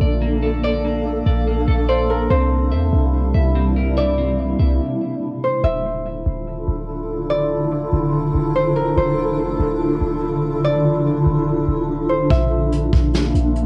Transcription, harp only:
0.00 0.74 C5 medium
0.00 0.69 E5 medium
0.64 2.49 D5 medium
1.89 2.30 C5 medium
2.10 4.22 A#4 medium
2.30 4.28 C5 loud
3.98 5.82 D5 loud
5.44 7.42 C5 medium
5.64 7.36 E5 loud
7.30 9.15 D5 loud
8.56 8.97 C5 medium
8.76 10.88 A#4 medium
8.97 10.95 C5 loud
10.64 12.49 D5 loud
12.09 13.65 C5 medium
12.30 13.65 E5 loud

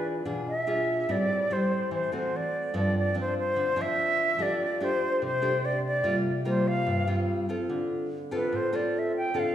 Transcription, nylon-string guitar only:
0.00 0.24 E3 medium
0.00 0.23 D4 medium
0.00 0.23 F4 medium
0.00 0.23 G#4 medium
0.25 1.06 B2 medium
0.25 0.52 D4 medium
0.25 0.52 F4 soft
0.25 0.52 G#4 soft
0.67 1.07 D4 medium
0.67 1.07 F4 medium
0.67 1.07 G#4 medium
1.09 1.89 A2 medium
1.09 1.46 G3 soft
1.09 1.47 C4 medium
1.09 1.47 E4 soft
1.50 2.09 G3 soft
1.50 2.09 C4 soft
1.50 2.09 E4 medium
1.91 2.30 E3 medium
2.12 2.70 A3 soft
2.12 2.71 C4 soft
2.12 2.71 F#4 medium
2.74 3.54 G2 medium
2.74 3.12 F3 soft
2.74 3.12 C4 soft
2.74 3.12 D4 medium
3.14 3.73 F3 soft
3.14 3.73 C4 medium
3.14 3.74 D4 medium
3.56 4.37 D3 medium
3.76 4.35 F3 medium
3.76 4.35 C4 medium
3.76 4.35 D4 medium
4.38 5.19 F3 medium
4.38 4.65 A3 soft
4.38 4.66 D4 soft
4.38 4.66 G4 medium
4.80 5.39 A3 soft
4.80 5.39 D4 soft
4.80 5.39 G4 medium
5.22 6.02 C3 medium
5.42 6.00 A3 medium
5.42 6.01 D4 medium
5.42 6.01 G4 medium
6.04 6.84 C3 medium
6.04 6.30 G3 soft
6.04 6.31 A#3 soft
6.04 6.31 F4 medium
6.45 7.04 G3 soft
6.45 7.04 A#3 medium
6.45 7.04 F4 medium
6.86 7.26 G2 medium
7.07 7.45 G3 medium
7.07 7.45 C4 medium
7.07 7.45 F4 medium
7.49 8.07 C4 soft
7.49 8.08 F4 medium
7.49 8.08 A4 medium
7.70 8.50 D3 medium
8.31 8.69 C4 medium
8.31 8.69 F4 medium
8.31 8.69 A4 medium
8.53 9.32 A2 medium
8.73 9.31 C4 medium
8.73 9.31 F4 medium
8.73 9.31 A4 medium
9.34 9.54 D3 medium
9.34 9.54 C4 soft
9.34 9.54 F4 soft
9.34 9.54 A4 medium

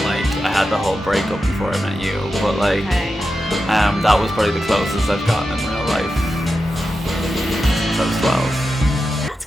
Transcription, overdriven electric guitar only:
0.00 0.22 G2 medium
0.00 0.22 D3 medium
0.00 0.22 G3 medium
0.23 0.51 D3 medium
0.23 0.52 A3 medium
0.23 0.52 D4 loud
0.52 0.80 D3 medium
0.52 0.81 A3 medium
0.52 0.81 D4 medium
0.81 1.11 D3 medium
0.81 1.11 A3 medium
0.81 1.12 D4 medium
1.12 1.40 D3 medium
1.12 1.40 A3 medium
1.12 1.41 D4 medium
1.41 1.70 G2 medium
1.41 1.71 D3 medium
1.41 1.71 G3 medium
1.71 1.99 G2 medium
1.71 2.00 D3 medium
1.71 2.00 G3 loud
2.00 2.29 G2 medium
2.00 2.30 D3 medium
2.00 2.30 G3 medium
2.30 2.58 G2 medium
2.30 2.59 D3 medium
2.30 2.60 G3 medium
2.60 2.88 G2 medium
2.60 2.88 D3 medium
2.60 2.89 G3 medium
2.90 3.18 A2 medium
2.90 3.18 E3 medium
2.90 3.19 A3 medium
3.19 3.47 A2 medium
3.19 3.48 E3 medium
3.19 3.49 A3 medium
3.49 3.77 A2 medium
3.49 3.78 E3 medium
3.49 3.78 A3 medium
3.78 4.07 A2 medium
3.78 4.07 E3 medium
3.78 4.07 A3 medium
4.08 4.37 G2 medium
4.08 4.37 D3 medium
4.08 4.38 G3 loud
4.38 4.66 G2 medium
4.38 4.66 D3 medium
4.38 4.67 G3 medium
4.67 4.95 G2 medium
4.67 4.96 D3 medium
4.67 4.96 G3 medium
4.97 5.25 D3 medium
4.97 5.26 A3 medium
4.97 5.26 D4 medium
5.26 5.55 D3 medium
5.26 5.56 A3 medium
5.26 5.56 D4 medium
5.56 5.84 D3 medium
5.56 5.85 A3 medium
5.56 5.85 D4 medium
5.85 6.13 D3 medium
5.85 6.14 A3 medium
5.85 6.14 D4 medium
6.15 6.44 E2 medium
6.15 6.44 B2 medium
6.15 6.45 E3 loud
6.45 6.73 E2 medium
6.45 6.74 B2 medium
6.45 6.74 E3 loud
6.74 7.02 E2 medium
6.74 7.03 B2 medium
6.74 7.03 E3 medium
7.04 7.32 E2 medium
7.04 7.33 B2 medium
7.04 7.33 E3 medium
7.33 7.61 E2 medium
7.33 7.61 B2 medium
7.33 7.62 E3 medium
7.63 8.22 A2 loud
8.22 8.80 C3 loud
8.80 9.28 D3 loud

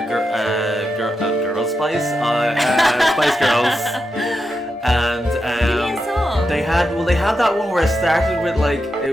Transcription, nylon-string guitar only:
0.00 0.31 A3 medium
0.00 0.32 D4 medium
0.00 0.32 F4 medium
0.46 1.17 A2 medium
1.20 1.79 A3 medium
1.20 1.79 D4 soft
1.20 1.79 F4 medium
1.94 2.65 D3 medium
2.68 3.27 A3 medium
2.68 3.27 D4 soft
2.68 3.27 F4 medium
3.41 4.12 A2 medium
4.15 4.74 A3 soft
4.15 4.74 D4 soft
4.15 4.74 F4 medium
4.89 5.60 A#2 medium
5.62 6.21 A#3 medium
5.62 6.21 D4 soft
5.62 6.21 F4 medium
6.36 7.07 F2 medium
7.10 7.69 A#3 soft
7.10 7.69 D4 soft
7.10 7.69 F4 soft
7.83 8.55 A2 medium
8.58 9.06 A3 medium
8.58 9.06 C#4 soft
8.58 9.06 E4 medium

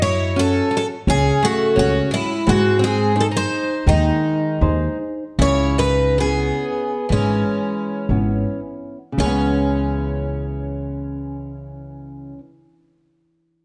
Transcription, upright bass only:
0.00 0.57 F#2 medium
1.07 1.30 C#2 loud
1.77 2.00 C#2 medium
2.48 3.38 G#2 medium
3.87 4.10 D#2 loud
4.61 4.86 D#2 loud
5.39 6.50 C#2 medium
7.10 7.42 G#1 medium
8.09 8.43 G#1 medium
9.18 12.38 C#2 medium

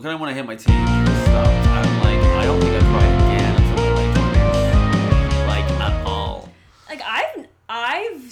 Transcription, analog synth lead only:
0.69 1.08 A#4 loud
1.06 1.27 C5 medium
1.26 1.45 D5 medium
1.47 1.99 D5 medium
2.05 2.21 C5 medium
2.22 2.45 C5 loud
2.44 2.60 A4 medium
2.61 2.78 A4 medium
2.81 3.53 F4 loud
3.76 4.11 A#4 loud
4.14 4.35 C5 loud
4.34 4.53 D5 medium
4.54 4.74 D5 loud
4.73 5.11 D#5 loud
5.09 5.49 C#5 medium
5.47 5.66 D#5 loud
5.65 5.87 C#5 loud
5.85 6.05 D#5 medium
6.05 6.41 A#4 medium

